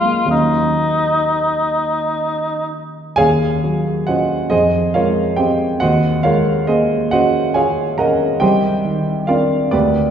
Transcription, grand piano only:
0.00 0.26 B1 soft
0.00 0.26 F#3 soft
0.00 0.33 G#3 soft
0.00 0.05 A#3 soft
0.00 0.29 D#4 soft
0.05 0.26 A#3 soft
0.25 3.12 D#2 soft
0.25 3.12 F#3 soft
0.25 3.13 A#3 soft
0.25 3.13 C#4 soft
0.25 3.14 D#4 soft
3.16 4.47 D#2 medium
3.16 4.03 G#4 medium
3.16 4.03 C#5 medium
3.16 4.03 F5 medium
3.16 4.06 G#5 loud
3.64 4.35 F#3 soft
4.07 4.48 C#4 soft
4.07 4.48 F4 soft
4.07 4.49 F#4 soft
4.07 4.49 C5 soft
4.07 4.48 D#5 medium
4.07 4.51 F#5 medium
4.50 5.77 F2 medium
4.50 4.92 G#4 medium
4.50 4.92 C5 medium
4.50 4.94 D#5 medium
4.94 5.65 G#3 soft
4.94 5.35 F4 medium
4.94 5.35 A#4 medium
4.94 5.36 C#5 medium
4.94 5.38 F5 medium
5.36 5.78 C4 soft
5.36 5.78 G4 medium
5.36 5.78 C5 medium
5.36 5.78 D#5 medium
5.36 5.81 G5 medium
5.80 8.38 D#2 medium
5.80 6.22 F#4 medium
5.80 6.22 C5 medium
5.80 6.22 D#5 medium
5.80 6.24 F#5 medium
6.23 6.95 G#3 soft
6.23 6.65 F4 medium
6.23 6.65 A#4 medium
6.23 6.65 C#5 medium
6.23 6.68 F5 medium
6.67 7.39 A#3 soft
6.67 7.10 G#4 medium
6.67 7.10 C5 medium
6.67 7.11 D#5 medium
7.11 7.82 C#4 soft
7.11 7.53 F#4 medium
7.11 7.53 C5 medium
7.11 7.53 D#5 medium
7.11 7.56 F#5 medium
7.54 8.25 F4 soft
7.54 7.96 G#4 medium
7.54 7.96 C#5 medium
7.54 7.96 F5 medium
7.54 7.98 G#5 medium
7.98 8.42 C#4 soft
7.98 8.39 A#4 medium
7.98 8.39 D#5 medium
7.98 8.39 F#5 medium
7.98 8.41 A#5 medium
8.40 9.69 C2 medium
8.40 9.25 G4 medium
8.40 9.24 C5 medium
8.40 9.25 D#5 medium
8.40 9.28 G5 medium
8.85 9.55 D#3 soft
9.27 9.69 C4 soft
9.27 9.70 D4 soft
9.27 9.70 F4 medium
9.27 9.70 A#4 medium
9.27 9.70 D5 medium
9.27 9.73 F5 medium
9.71 10.11 D2 medium
9.71 10.11 G4 medium
9.71 10.11 B4 medium
9.71 10.11 D5 medium

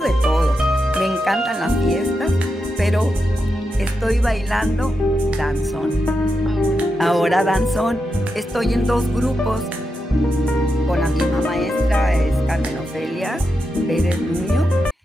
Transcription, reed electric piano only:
0.00 1.29 D3 medium
0.00 1.25 D#3 medium
0.00 1.27 A#3 medium
0.00 1.28 C4 medium
0.00 1.30 G4 medium
1.65 1.74 G3 medium
1.65 4.56 A#3 medium
1.69 4.58 G#3 medium
1.69 4.57 C4 medium
1.69 4.59 D#4 medium
1.75 4.60 G4 medium
4.61 6.06 G3 soft
4.61 6.06 G#3 soft
4.61 5.83 D#4 medium
5.00 5.86 G4 medium
5.84 6.07 D#4 medium
6.07 6.40 G3 soft
6.07 6.40 G#3 soft
6.07 6.53 D#4 medium
6.57 6.81 G4 medium
6.81 7.03 F4 medium
7.05 7.30 G#4 medium
7.29 7.52 A#4 medium
7.54 8.23 B4 medium
8.64 9.69 G#3 medium
8.64 9.70 B3 soft
8.64 9.70 F4 medium
9.39 10.25 D5 medium
10.11 11.16 A#3 medium
10.11 11.16 D4 soft
10.11 11.16 D#4 medium
10.24 10.47 A#4 medium
10.48 10.92 A#4 medium
10.97 11.21 D5 medium
11.20 11.53 A#3 soft
11.20 11.53 D4 soft
11.20 11.53 D#4 medium
11.20 11.45 C5 loud
11.45 11.69 D#5 loud
11.69 11.94 C5 medium
11.94 12.62 D#5 loud
13.75 14.91 G3 medium
13.75 14.91 G#3 soft
13.75 14.91 A#3 soft
13.75 14.91 D#4 medium
14.50 14.59 D5 medium
14.71 14.86 C5 medium
14.85 14.91 D5 loud

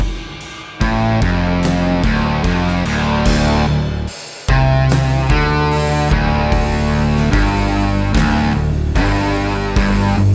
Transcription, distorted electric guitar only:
0.80 1.21 A2 loud
1.22 2.02 F2 loud
2.04 2.43 D2 loud
2.44 2.84 F2 loud
2.85 3.25 D2 medium
3.26 3.66 D2 medium
3.67 4.00 D2 medium
4.49 5.29 C3 loud
5.30 6.10 D3 loud
6.10 7.30 D2 loud
7.31 8.12 G2 loud
8.13 8.53 D2 medium
8.54 8.87 D2 medium
8.95 9.75 G2 loud
9.76 10.16 G2 loud
10.18 10.34 G2 medium

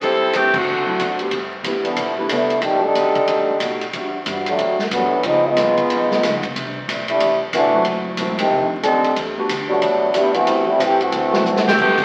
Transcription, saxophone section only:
0.01 0.34 G3 medium
0.01 0.34 C4 medium
0.01 0.34 E4 medium
0.01 0.34 A4 loud
0.35 0.55 E3 medium
0.35 0.55 A3 medium
0.35 0.55 C4 medium
0.35 0.55 G4 medium
0.56 1.20 D3 medium
0.56 1.20 A3 medium
0.56 1.21 C4 medium
0.56 1.21 F#4 medium
11.67 11.78 E3 medium
11.67 11.78 A3 medium
11.67 11.78 C4 medium
11.67 11.78 G4 medium
11.81 11.99 D3 medium
11.81 11.99 A3 medium
11.81 11.99 B3 medium
11.81 11.99 G4 medium

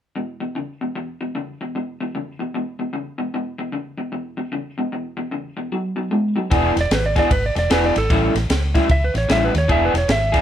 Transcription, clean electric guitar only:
0.16 0.38 E2 medium
0.16 0.38 B2 medium
0.40 0.54 E2 medium
0.40 0.54 B2 medium
0.55 0.78 E2 medium
0.55 0.78 C#3 medium
0.81 0.94 E2 medium
0.81 0.94 B2 medium
0.95 1.18 E2 medium
0.95 1.18 B2 medium
1.21 1.34 E2 medium
1.21 1.34 B2 medium
1.35 1.57 E2 medium
1.35 1.58 C#3 medium
1.61 1.73 E2 medium
1.61 1.74 B2 medium
1.75 1.97 E2 medium
1.75 1.98 B2 medium
2.01 2.13 E2 medium
2.01 2.13 B2 medium
2.15 2.37 E2 medium
2.15 2.37 C#3 medium
2.39 2.52 E2 medium
2.39 2.53 B2 medium
2.54 2.77 E2 medium
2.54 2.77 B2 medium
2.79 2.92 E2 medium
2.79 2.92 B2 medium
2.93 3.16 E2 medium
2.93 3.16 C#3 medium
3.18 3.32 E2 medium
3.18 3.32 B2 medium
3.34 3.56 E2 medium
3.34 3.56 B2 medium
3.58 3.71 E2 medium
3.58 3.72 B2 medium
3.72 3.95 E2 medium
3.72 3.96 C#3 medium
3.98 4.11 E2 medium
3.98 4.11 B2 medium
4.12 4.35 E2 medium
4.12 4.35 B2 medium
4.37 4.51 E2 medium
4.37 4.51 B2 medium
4.52 4.75 E2 medium
4.52 4.75 C#3 medium
4.78 4.91 E2 medium
4.78 4.91 B2 medium
4.92 5.15 E2 medium
4.92 5.15 B2 medium
5.17 5.30 E2 medium
5.17 5.31 B2 medium
5.31 5.54 E2 medium
5.31 5.55 C#3 medium
5.57 5.70 E2 medium
5.57 5.70 B2 medium
5.72 5.95 B2 medium
5.72 5.95 F#3 medium
5.96 6.10 B2 medium
5.96 6.10 F#3 medium
6.11 6.34 B2 medium
6.11 6.34 G#3 medium
6.36 6.49 B2 medium
6.36 6.50 F#3 medium
6.50 6.76 E3 medium
6.50 6.75 B3 medium
6.50 6.75 D4 medium
6.50 6.75 G#4 medium
6.76 muted clean electric guitar stroke medium
6.91 muted clean electric guitar stroke soft
7.16 7.29 E3 medium
7.16 7.30 B3 medium
7.16 7.30 D4 medium
7.16 7.30 G#4 medium
7.31 muted clean electric guitar stroke soft
7.55 muted clean electric guitar stroke soft
7.70 7.95 E3 medium
7.70 7.95 B3 medium
7.70 7.94 D4 medium
7.70 7.94 G#4 medium
7.95 muted clean electric guitar stroke medium
8.10 8.35 A2 medium
8.10 8.35 G3 medium
8.10 8.34 C#4 medium
8.10 8.34 E4 medium
8.35 muted clean electric guitar stroke soft
8.50 muted clean electric guitar stroke soft
8.74 8.88 A2 medium
8.74 8.88 G3 medium
8.74 8.88 C#4 medium
8.74 8.89 E4 loud
8.89 muted clean electric guitar stroke soft
9.14 muted clean electric guitar stroke soft
9.28 9.54 A2 medium
9.28 9.54 G3 medium
9.28 9.53 C#4 medium
9.28 9.52 E4 medium
9.54 muted clean electric guitar stroke soft
9.68 9.94 E3 medium
9.68 9.93 B3 medium
9.68 9.93 D4 medium
9.68 9.93 G#4 loud
9.94 muted clean electric guitar stroke soft
10.08 muted clean electric guitar stroke soft
10.32 10.42 E3 medium
10.32 10.42 B3 medium
10.32 10.42 D4 medium
10.32 10.42 G#4 medium

